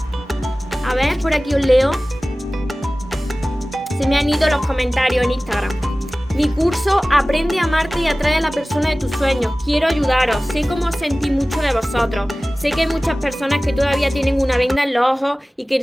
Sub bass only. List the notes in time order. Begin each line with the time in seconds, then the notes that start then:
Already playing: B1
0.30 A1
0.73 F#1
1.03 A1
1.50 B1
1.63 A1
1.93 A1
2.23 G1
3.13 G1
4.03 B1
4.33 C2
4.63 C2
5.10 B1
5.53 A1
6.13 B1
6.30 C2
6.43 B1
6.73 C2
7.03 D1
7.93 D1
8.83 A1
9.13 B1
9.43 B1
9.90 A1
10.33 F#1
10.63 A1
11.10 B1
11.23 A1
11.53 A1
11.83 G1
12.73 G1
13.63 B1
13.93 C2
14.23 C2
14.70 B1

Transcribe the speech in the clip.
A ver, por aquí os leo. Se me han ido los comentarios en Instagram. Mi curso Aprende a amarte y atrae a la persona de tus sueños. Quiero ayudaros. Sé cómo sentí mucho de vosotros. Sé que hay muchas personas que todavía tienen una venda en los ojos y que